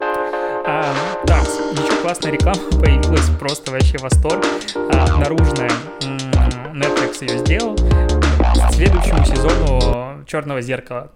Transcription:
0.02 D4 F4 G#4 C5
0.33 D4 F4 G#4 C5
0.65 D4 F4 G#4 C5
0.82 snare
0.86 snare
0.91 snare
0.96 D4 F4 G#4 C5, snare
1.02 snare
1.07 snare
1.14 mid tom
1.28 C2 D4 D#4 G4 A#4, kick, closed hi-hat, crash
1.45 closed hi-hat
1.59 cross-stick
1.77 D4 D#4 G4 A#4, snare, closed hi-hat
1.91 snare, closed hi-hat
2.09 closed hi-hat
2.22 D4 D#4 G4 A#4, tambourine
2.40 kick, closed hi-hat
2.54 closed hi-hat
2.72 C2, closed hi-hat
2.86 D4 D#4 G4 A#4, kick
3.03 D#2, closed hi-hat
3.17 snare, closed hi-hat
3.48 tambourine
3.66 closed hi-hat
3.80 kick, closed hi-hat
3.98 closed hi-hat
4.12 kick, cross-stick
4.30 D4 F4 G4 A#4, closed hi-hat
4.44 snare, closed hi-hat
4.61 closed hi-hat
4.68 tambourine
4.75 D4 F4 G4 A#4
4.93 D#2, closed hi-hat
5.07 kick, closed hi-hat
5.25 closed hi-hat
5.38 D4 F4 G4 A#4, kick
5.56 closed hi-hat
5.70 snare, closed hi-hat
6.01 tambourine
6.19 closed hi-hat
6.33 A#1, kick, closed hi-hat
6.51 closed hi-hat
6.65 cross-stick
6.83 D4 F4 G#4 C5, snare, closed hi-hat
6.97 snare, closed hi-hat
7.15 closed hi-hat
7.28 D4 F4 G#4 C5, tambourine
7.46 kick, closed hi-hat
7.60 closed hi-hat
7.77 A#1, closed hi-hat
7.91 D4 F4 G#4 C5, kick
8.09 D2, closed hi-hat
8.23 snare, closed hi-hat
8.40 A#1
8.55 tambourine
8.72 A#1, closed hi-hat
8.86 F1, kick, closed hi-hat
9.04 closed hi-hat
9.17 kick, cross-stick
9.35 F1 D#4 G4 G#4 C5, closed hi-hat
9.49 snare, closed hi-hat
9.67 closed hi-hat
9.81 D#4 G4 G#4 C5, tambourine

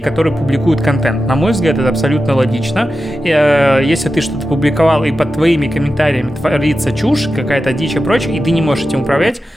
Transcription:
Already playing: D2 A2 D4 A4 D5 F5
3.75 D3
4.88 G3
5.85 G4
6.79 A#4

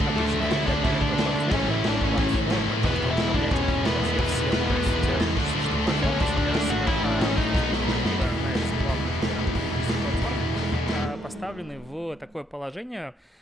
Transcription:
0.00 D2 D3 A3 D4 F#4, kick
0.16 D2 D3 A3 D4 F#4 A4, crash
0.34 D2
0.40 E4 E5
0.51 D2 D3 A3 D4 F#4, snare, crash
0.66 D2 D3 A3 D4 F#4 D5, kick
0.84 D2 D3 A3 D4 E4 F#4 E5, kick, crash
1.01 D4 D5, kick
1.17 D2 D3 A3 D4 F#4, snare, crash
1.34 D3 A3 D4 F#4
1.51 A1 A2 E3 A3 C#4 E4 C#5, kick, crash
1.67 A1 E4 E5
1.84 A1 A2 E3 A3 C#4 D4 E4, snare, crash
1.89 D5
2.01 A1 A2 E3 A3 C#4 E4, kick
2.06 C#5
2.17 A1 A2 E3 A3 C#4 E4, kick, crash
2.34 kick
2.50 A1 A2 E3 A3 C#4 E4, snare, crash
2.67 A2 E3 A3 C#4 E4
2.83 E1 E2 B2 E3 G#3 B3 E4 B4, kick, crash
3.02 E1
3.10 E4 E5
3.17 E1 E2 B2 E3 G#3 B3 E4, snare, crash
3.34 E1 E2 B2 E3 G#3 B3 D4 E4 D5, kick
3.50 E1 E2 B2 E3 G#3 B3 C#4 E4, kick, crash
3.54 C#5
3.68 kick
3.84 E1 E2 B2 E3 G#3 B3 E4 B4, snare, crash
4.01 E2 B2 E3 G#3 B3 E4
4.19 E1 E2 B2 E3 G#3 B3 E4 B4, kick, crash
4.35 E1
4.52 E1 E2 B2 E3 G#3 B3 E4, snare, crash
4.69 E1 E2 B2 E3 G#3 B3 E4, kick
4.86 E1 E2 B2 E3 G#3 B3 E4, kick, crash
5.03 kick
5.19 E2 B2 E3 G#3 B3 E4, snare, crash
5.37 D2 D3 A3 D4 F#4, kick
5.53 D2 D3 A3 D4 F#4, crash
5.71 D2
5.87 D2 D3 A3 D4 F#4, snare, crash
6.03 D2 D3 A3 C#4 D4 F#4 C#5, kick
6.20 D2 D3 A3 D4 F#4 D5, kick, crash
6.37 D4 D5, kick
6.53 D2 D3 A3 D4 F#4, snare, crash
6.70 G#1 D3 A3 D4 F#4 F#5
6.86 A1 A2 E3 A3 C#4 E4 E5, kick, crash
7.03 A1 D4 D5
7.19 A1 A2 E3 A3 C#4 E4 C#5, snare, crash
7.35 A1 A2 E3 A3 C#4 D#4 E4 D#5, kick
7.53 B1 B2 D#3 F#3 B3 D#4, kick, snare
7.73 snare
7.87 B1 B2 D#3 F#3 B3 D#4, snare
8.03 F#2 B2 D#3 F#3 B3 D#4, snare
8.20 E1 E2 B2 E3 G#3 B3 E4, kick, open hi-hat
8.38 E1 E2 B2 E3 G#3 B3 E4
8.53 E1 E2 B2 E3 G#3 B3 E4, snare, open hi-hat
8.71 E1 E2 B2 E3 G#3 B3 E4
8.81 kick
8.88 D2 E2 B2 E3 G#3 B3 E4, kick, open hi-hat
9.05 E1 E2 B2 E3 G#3 B3 E4
9.21 E1 E2 B2 E3 G#3 B3 E4, snare, open hi-hat
9.38 E1 E2 B2 E3 G#3 B3 E4
9.47 kick
9.54 E1 E2 B2 E3 G#3 B3 E4, kick, open hi-hat
9.72 E1 E2 B2 E3 G#3 B3 E4
9.88 E1 E2 B2 E3 G#3 B3 E4, snare, open hi-hat
10.05 E1 E2 B2 E3 G#3 B3 E4
10.14 kick
10.21 D2 E2 B2 E3 G#3 B3 E4, kick, open hi-hat
10.38 E1 E2 B2 E3 G#3 B3 E4
10.54 E1 E2 B2 E3 G#3 B3 E4, snare
10.71 E1 E2 B2 E3 G#3 B3 E4, floor tom
10.87 E1 E2 B2 E3 G#3 B3 E4, snare, crash

